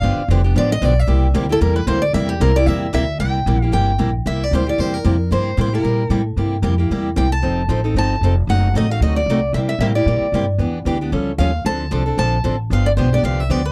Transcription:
Already playing: F5
0.02 G1 D3 F3 B3 D4 G4
0.17 muted upright bass stroke
0.28 F1 D3 F3 B3 D4 G4
0.44 B3 D4 G4
0.55 A1 D3 F3 B3 D4 G4 D5
0.72 D#5
0.81 B1 D3 F3 B3 D4 G4 D5
0.99 E5
1.07 C2 C3 G3 A#3 E4 G4
1.34 D2 C3 G3 A#3 E4 G4
1.49 A#3 E4 G4 A4
1.61 E2 C3 G3 A#3 E4 G4 A#4
1.76 B4
1.87 D2 C3 G3 A#3 E4 G4 C5
2.02 D5
2.13 E2 C3 G3 A#3 E4 G4 E5
2.29 G4
2.40 C2 C3 G3 A#3 E4 G4 A#4
2.56 A#3 E4 G4 D5
2.66 E2 C3 G3 A#3 E4 G4 E5
2.93 D2 C3 G3 A#3 E4 G4 E5
3.19 C2 C3 G3 A#3 E4 G4 G5
3.46 A#1 C3 G3 A#3 E4 G4
3.62 A#3 E4 G4
3.72 G1 C3 G3 A#3 E4 G4 G5
3.98 A#1 C3 G3 A#3 E4 G4
4.26 C2 C3 G3 A#3 E4 G4 E5
4.44 D5
4.51 D2 C3 G3 A#3 E4 G4 C5
4.67 A#3 E4 G4 D5
4.78 E2 C3 G3 A#3 E4 G4 C5
4.94 A#4
5.04 F2 C3 G3 A#3 E4 G4
5.31 G2 C3 G3 A#3 E4 G4 C5
5.57 A2 C3 G3 A#3 E4 G4 C5
5.73 A#3 E4 G4 A#4
5.84 A#2 C3 G3 A#3 E4 G4
6.10 A2 C3 G3 A#3 E4 G4 A4
6.36 G2 C3 G3 A#3 E4 G4
6.62 F2 C3 G3 A#3 E4 G4
6.78 A#3 E4 G4
6.90 E2 C3 G3 A#3 E4 G4
7.16 C2 C3 G3 A#3 E4 G4 G5
7.32 A5
7.42 F1 F3 C4 D#4 A4
7.68 A1 F3 C4 D#4 A4
7.84 C4 D#4 A4
7.94 G1 F3 C4 D#4 A4
7.98 A5
8.21 F1 F3 C4 D#4 A4
8.47 F#1 C3 F#3 A3 D#4 F#4 F#5
8.74 A1 C3 F#3 A3 D#4 F#4 D#5
8.90 A3 D#4 F#4 F5
9.00 D2 C3 F#3 A3 D#4 F#4 D#5
9.16 D5
9.26 C2 C3 F#3 A3
9.30 D#4 F#4
9.53 C3 G3 A#3 E4 G4 E5
9.69 E5
9.79 A2 C3 G3 A#3 E4 G4 E5
9.95 A#3 E4 G4 D5
10.06 A#2 C3 G3 A#3 E4 G4
10.20 muted upright bass stroke
10.32 G2 C3 G3 A#3 E4 G4
10.58 E2 E3 B3 D4 G4
10.85 D2 E3 B3 D4 G4
11.01 B3 D4 G4
11.12 C#2 F3 G3 C#4 F4 A4
11.38 D#2 F3 G3 C#4 F4 A4 F5
11.65 D2 D3 F3 C4 D4 A4 A5
11.91 C2 D3 F3 C4 D4 A4
12.06 C4 D4 A4
12.17 A#1 D3 F3 C4 D4 A4 A5
12.44 A1 D3 F3 C4 D4 A4
12.70 G1 D3 F3 B3 D4 G4 F5
12.86 D5
12.97 B1 D3 F3 B3 D4 G4 C5
13.13 B3 D4 G4 D5
13.23 C2 D3 F3 B3 D4 G4 F5
13.40 E5
13.49 D2 D3 F3 B3 D4 G4 D5
13.65 C5

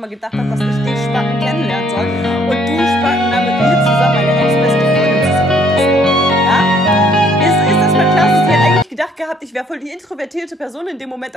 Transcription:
0.33 C#2
0.60 G#3
0.87 A#3
1.15 G#3
1.42 D#4
1.70 A#3
1.97 F#2
2.24 A#3
2.52 C#4
2.78 A#3 G#5
3.04 F#4 F#5
3.33 C#4
3.59 C#2 C#3 F3 A#3 D#4 D#5 F5
3.86 D#4 F5
4.14 A#3 D#5
4.41 C#3 A#4
4.68 G#3 D#5
4.95 C#3
5.22 F#2 F#3 C#5 F5 F#5
5.50 F#4 D#5
5.77 C#4 A#4 C#5
6.03 F#3 C#5 C#6
6.31 A#3 C#5 A#5
6.60 F#3
6.85 G#2 D#3 G#3 C4 F#4 D#5 G#5
7.13 G#4 G#5
7.41 D#4 F#5
7.67 G#3 C5
7.95 C4 F#5
8.22 G#3
8.48 A#2 C#3 A#3 F4 C#5 A#5
8.76 A#4 F#5

